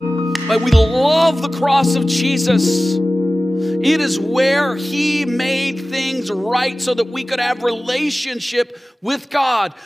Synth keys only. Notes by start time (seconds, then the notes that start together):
Already playing: F3 B3 C#4 D#4 A#4
1.82 F3 B3 C#4 D#4
1.87 A#4
2.49 F#3
2.53 C#4
2.58 D#4
2.63 F4
2.67 A#4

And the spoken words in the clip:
But we love the cross of Jesus. It is where he made things right so that we could have relationship with God.